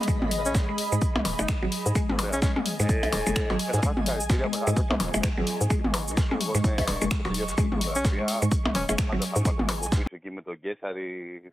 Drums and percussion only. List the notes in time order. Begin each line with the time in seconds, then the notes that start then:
0.03 closed hi-hat
0.08 kick, closed hi-hat, shaker
0.22 mid tom
0.31 closed hi-hat, open hi-hat
0.45 shaker
0.55 kick, snare, closed hi-hat, shaker
0.78 closed hi-hat, open hi-hat
0.92 shaker
1.01 kick, closed hi-hat, shaker
1.16 mid tom, percussion blips
1.25 closed hi-hat, open hi-hat, percussion blips
1.39 percussion blips, shaker
1.48 finger snap, kick, snare, closed hi-hat, shaker
1.72 closed hi-hat, open hi-hat
1.86 shaker
1.95 kick, closed hi-hat, shaker
2.09 mid tom
2.19 closed hi-hat, open hi-hat, percussion blips
2.33 shaker
2.42 kick, snare, closed hi-hat, shaker
2.56 mid tom
2.66 closed hi-hat, open hi-hat
2.80 snare, shaker
2.89 kick, closed hi-hat, shaker
3.03 open hi-hat, percussion blips
3.12 closed hi-hat, open hi-hat, percussion blips
3.26 closed hi-hat, shaker
3.36 finger snap, kick, snare, closed hi-hat, shaker
3.50 closed hi-hat, percussion blips
3.59 closed hi-hat, open hi-hat
3.73 snare, shaker
3.83 kick, closed hi-hat, shaker
3.97 mid tom
4.06 closed hi-hat, open hi-hat
4.20 shaker
4.30 kick, snare, closed hi-hat, shaker
4.53 closed hi-hat, open hi-hat
4.67 shaker
4.76 kick, closed hi-hat, shaker
4.91 mid tom, percussion blips
5.00 closed hi-hat, open hi-hat, percussion blips
5.14 percussion blips, shaker
5.23 finger snap, kick, snare, closed hi-hat, shaker
5.47 closed hi-hat, open hi-hat
5.61 shaker
5.70 kick, closed hi-hat, shaker
5.84 mid tom
5.94 closed hi-hat, open hi-hat, percussion blips
6.08 shaker
6.17 kick, snare, closed hi-hat, shaker
6.31 mid tom
6.41 closed hi-hat, open hi-hat
6.55 snare, shaker
6.64 kick, closed hi-hat, shaker
6.78 kick, open hi-hat, percussion blips
6.87 closed hi-hat, open hi-hat, percussion blips
7.02 closed hi-hat, shaker
7.11 finger snap, kick, snare, closed hi-hat, shaker
7.25 closed hi-hat, percussion blips
7.34 closed hi-hat, open hi-hat
7.48 snare, shaker
7.58 kick, closed hi-hat, shaker
7.72 mid tom
7.81 closed hi-hat, open hi-hat
7.95 shaker
8.05 kick, snare, closed hi-hat, shaker
8.28 closed hi-hat, open hi-hat
8.42 shaker
8.51 kick, closed hi-hat, shaker
8.66 mid tom, percussion blips
8.75 closed hi-hat, open hi-hat, percussion blips
8.89 percussion blips, shaker
8.98 finger snap, kick, snare, closed hi-hat, shaker
9.22 closed hi-hat, open hi-hat
9.36 shaker
9.45 kick, closed hi-hat, shaker
9.59 mid tom
9.69 closed hi-hat, open hi-hat, percussion blips
9.83 shaker
9.92 kick, snare, closed hi-hat, shaker